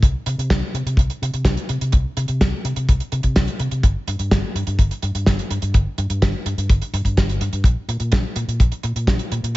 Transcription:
0.02 0.13 C2 medium
0.02 kick loud
0.02 closed hi-hat medium
0.26 0.37 C3 medium
0.26 closed hi-hat medium
0.38 0.49 C3 medium
0.38 closed hi-hat medium
0.50 0.60 C2 medium
0.50 kick loud
0.50 snare loud
0.50 closed hi-hat medium
0.74 0.84 C3 medium
0.74 closed hi-hat medium
0.86 0.96 C3 medium
0.86 closed hi-hat medium
0.97 1.08 C2 loud
0.97 kick loud
0.97 closed hi-hat medium
1.10 closed hi-hat soft
1.22 1.32 C3 medium
1.22 closed hi-hat medium
1.34 1.44 C3 medium
1.34 closed hi-hat medium
1.45 1.55 C2 medium
1.45 kick loud
1.45 snare loud
1.45 closed hi-hat medium
1.57 closed hi-hat soft
1.69 1.80 C3 medium
1.69 closed hi-hat medium
1.81 1.92 C3 medium
1.81 closed hi-hat medium
1.92 2.03 C2 medium
1.92 kick loud
1.92 closed hi-hat medium
2.17 2.27 C3 medium
2.17 closed hi-hat medium
2.28 2.39 C3 medium
2.28 closed hi-hat medium
2.41 2.51 C2 medium
2.41 kick loud
2.41 snare loud
2.41 closed hi-hat medium
2.65 2.75 C3 medium
2.65 closed hi-hat medium
2.76 2.87 C3 medium
2.76 closed hi-hat medium
2.89 2.99 C2 medium
2.89 kick loud
2.89 closed hi-hat medium
3.00 closed hi-hat soft
3.12 3.22 C3 medium
3.12 closed hi-hat medium
3.23 3.34 C3 medium
3.23 kick medium
3.23 closed hi-hat medium
3.36 3.46 C2 medium
3.36 kick loud
3.36 snare loud
3.36 closed hi-hat medium
3.48 closed hi-hat medium
3.60 3.70 C3 medium
3.60 closed hi-hat medium
3.71 3.82 C3 medium
3.71 closed hi-hat medium
3.83 3.94 G1 loud
3.83 kick loud
3.83 closed hi-hat medium
4.07 4.18 G2 medium
4.07 closed hi-hat medium
4.19 4.30 G2 medium
4.19 closed hi-hat medium
4.31 4.42 G1 medium
4.31 kick loud
4.31 snare loud
4.31 closed hi-hat medium
4.55 4.65 G2 medium
4.55 closed hi-hat medium
4.67 4.77 G2 medium
4.67 closed hi-hat medium
4.79 4.89 G1 medium
4.79 kick loud
4.79 closed hi-hat medium
4.91 closed hi-hat medium
5.02 5.13 G2 medium
5.02 closed hi-hat medium
5.15 5.25 G2 medium
5.15 closed hi-hat medium
5.26 5.37 G1 medium
5.26 kick loud
5.26 snare loud
5.26 closed hi-hat medium
5.39 closed hi-hat medium
5.50 5.61 G2 medium
5.50 closed hi-hat medium
5.62 5.73 G2 medium
5.62 closed hi-hat medium
5.74 5.84 G1 medium
5.74 kick loud
5.74 closed hi-hat medium
5.98 6.08 G2 medium
5.98 closed hi-hat medium
6.10 6.20 G2 medium
6.10 closed hi-hat medium
6.22 6.32 G1 medium
6.22 kick loud
6.22 snare loud
6.22 closed hi-hat medium
6.46 6.56 G2 medium
6.46 closed hi-hat medium
6.58 6.68 G2 medium
6.58 closed hi-hat medium
6.69 6.80 G1 medium
6.69 kick loud
6.69 closed hi-hat medium
6.82 closed hi-hat medium
6.93 7.03 G2 loud
6.93 closed hi-hat medium
7.05 7.15 G2 medium
7.05 kick medium
7.05 closed hi-hat medium
7.17 7.38 G1 medium
7.17 kick loud
7.17 snare loud
7.17 closed hi-hat medium
7.29 closed hi-hat medium
7.41 7.51 G2 loud
7.41 closed hi-hat medium
7.53 7.63 G2 medium
7.53 closed hi-hat medium
7.64 7.74 A#1 medium
7.64 kick loud
7.64 closed hi-hat medium
7.88 7.99 A#2 medium
7.88 closed hi-hat medium
8.00 8.10 A#2 medium
8.00 closed hi-hat medium
8.12 8.23 A#1 loud
8.12 kick loud
8.12 snare loud
8.12 closed hi-hat medium
8.36 8.46 A#2 medium
8.36 closed hi-hat medium
8.48 8.58 A#2 medium
8.48 closed hi-hat medium
8.60 8.70 A#1 loud
8.60 kick loud
8.60 closed hi-hat medium
8.72 closed hi-hat soft
8.83 8.94 A#2 medium
8.83 closed hi-hat medium
8.96 9.06 A#2 medium
8.96 closed hi-hat medium
9.07 9.18 A#1 medium
9.07 kick loud
9.07 snare loud
9.07 closed hi-hat medium
9.19 closed hi-hat medium
9.32 9.42 A#2 medium
9.32 closed hi-hat medium
9.43 9.53 A#2 medium
9.43 closed hi-hat medium

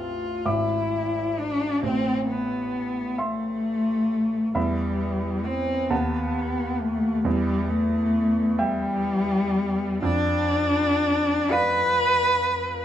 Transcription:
0.00 0.41 A1 soft
0.00 0.48 F4 soft
0.00 0.42 E5 soft
0.00 0.42 A5 soft
0.45 1.79 G#1 soft
0.45 1.41 E4 soft
0.45 1.79 E5 soft
0.45 1.79 D6 soft
1.40 1.83 D4 soft
1.83 4.52 A1 soft
1.83 2.28 C4 soft
2.29 3.21 B3 soft
3.18 4.56 A3 soft
3.18 4.51 E5 soft
3.18 4.52 C6 soft
4.55 5.87 E2 soft
4.55 5.47 G3 soft
4.55 5.86 E5 soft
4.55 5.87 B5 soft
5.46 5.92 C4 medium
5.90 7.21 D#2 soft
5.90 6.83 B3 soft
5.90 7.21 F#5 soft
5.90 7.21 A5 soft
6.81 7.25 A3 medium
7.25 10.00 E2 soft
7.25 7.71 G3 medium
7.69 8.60 A3 medium
8.59 10.03 G3 medium
8.59 10.00 E5 soft
8.59 10.00 G5 soft
10.02 12.82 F2 soft
10.02 11.53 D4 medium
11.51 12.84 B4 medium
11.51 12.82 D5 soft
11.51 12.82 F5 soft

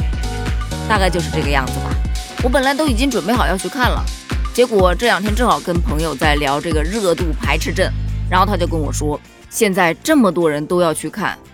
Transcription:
0.00 3.84 F#5 medium
0.12 kick medium
0.12 snare soft
0.12 closed hi-hat soft
0.23 0.69 G#1 loud
0.23 0.50 B3 medium
0.23 0.50 G#4 medium
0.23 0.50 A#4 medium
0.23 0.50 F#5 medium
0.23 closed hi-hat medium
0.23 open hi-hat loud
0.23 ride medium
0.23 tambourine medium
0.37 closed hi-hat soft
0.37 tambourine medium
0.47 kick loud
0.47 snare loud
0.47 clap loud
0.47 closed hi-hat loud
0.47 closed hi-hat medium
0.47 tambourine soft
0.61 open hi-hat medium
0.61 high woodblock medium
0.71 0.93 D#2 loud
0.71 0.89 D#4 medium
0.71 0.89 A#4 medium
0.71 0.89 C#5 medium
0.71 0.89 F#5 medium
0.71 closed hi-hat medium
0.71 open hi-hat loud
0.71 ride medium
0.71 tambourine medium
0.85 closed hi-hat soft
0.85 tambourine medium
0.95 1.30 D#2 loud
0.95 1.16 D#4 medium
0.95 1.16 A#4 medium
0.95 1.16 C#5 medium
0.95 1.16 G#5 medium
0.95 kick loud
0.95 closed hi-hat medium
0.95 high woodblock medium
1.09 closed hi-hat soft
1.19 closed hi-hat medium
1.19 open hi-hat loud
1.19 ride medium
1.19 tambourine loud
1.33 1.65 D#2 loud
1.33 1.48 D#4 medium
1.33 1.48 A#4 medium
1.33 1.48 C#5 medium
1.33 1.48 G#5 medium
1.33 closed hi-hat soft
1.33 tambourine soft
1.43 kick loud
1.43 snare loud
1.43 clap loud
1.43 closed hi-hat medium
1.43 open hi-hat medium
1.43 tambourine soft
1.56 closed hi-hat soft
1.67 1.91 C#2 loud
1.67 1.94 C#4 loud
1.67 1.94 G#4 medium
1.67 1.94 B4 medium
1.67 1.94 F#5 loud
1.67 closed hi-hat medium
1.67 open hi-hat loud
1.67 ride medium
1.67 tambourine medium
1.81 closed hi-hat soft
1.81 tambourine medium
1.91 kick loud
1.91 closed hi-hat medium
1.91 tambourine soft
2.05 kick medium
2.05 closed hi-hat soft
2.15 closed hi-hat medium
2.15 open hi-hat loud
2.15 ride medium
2.15 tambourine medium
2.28 snare medium
2.28 closed hi-hat soft
2.28 tambourine soft
2.39 kick loud
2.39 snare loud
2.39 clap loud
2.39 closed hi-hat medium
2.53 closed hi-hat soft
2.53 high woodblock medium
2.63 closed hi-hat medium
2.63 open hi-hat loud
2.63 ride medium
2.63 tambourine medium
2.77 snare soft
2.77 closed hi-hat soft
2.77 tambourine medium
2.87 kick loud
2.87 closed hi-hat medium
2.87 high woodblock medium
3.00 closed hi-hat soft
3.11 closed hi-hat medium
3.11 open hi-hat loud
3.11 ride medium
3.11 tambourine medium
3.25 closed hi-hat soft
3.25 tambourine soft
3.34 kick loud
3.34 snare loud
3.34 clap loud
3.34 closed hi-hat medium
3.34 tambourine soft
3.49 closed hi-hat soft
3.59 closed hi-hat medium
3.59 open hi-hat loud
3.59 ride medium
3.59 tambourine medium
3.73 closed hi-hat soft
3.73 tambourine soft
3.83 kick loud
3.83 closed hi-hat medium
3.97 kick medium
3.97 snare medium
3.97 closed hi-hat soft
4.07 closed hi-hat medium
4.07 open hi-hat loud
4.07 ride medium
4.21 closed hi-hat soft
4.31 kick loud
4.31 snare loud
4.31 clap loud
4.31 closed hi-hat medium
4.45 open hi-hat medium
4.45 high woodblock medium
4.55 closed hi-hat medium
4.55 open hi-hat loud
4.55 ride medium
4.69 closed hi-hat soft
4.79 kick loud
4.79 closed hi-hat medium
4.79 high woodblock medium
4.93 closed hi-hat soft
5.03 closed hi-hat medium
5.03 open hi-hat loud
5.03 ride medium
5.17 closed hi-hat soft
5.27 kick loud
5.27 snare loud
5.27 clap loud
5.27 closed hi-hat medium
5.27 open hi-hat medium
5.41 closed hi-hat soft
5.51 closed hi-hat medium
5.51 open hi-hat loud
5.51 ride medium
5.65 closed hi-hat soft
5.75 kick loud
5.75 closed hi-hat medium
5.89 kick medium
5.89 clap soft
5.89 closed hi-hat soft
5.99 open hi-hat loud
5.99 ride medium
6.13 closed hi-hat soft
6.23 kick loud
6.23 clap loud
6.23 closed hi-hat medium
6.37 closed hi-hat soft
6.37 high woodblock medium
6.47 open hi-hat loud
6.47 ride medium
6.61 closed hi-hat soft
6.71 kick loud
6.71 closed hi-hat medium
6.71 high woodblock medium
6.85 open hi-hat medium
6.95 open hi-hat loud
6.95 ride medium
7.09 closed hi-hat soft
7.19 kick loud
7.19 clap loud
7.19 closed hi-hat medium
7.33 closed hi-hat soft
7.43 9.07 G#1 loud
7.43 kick loud
7.43 crash medium

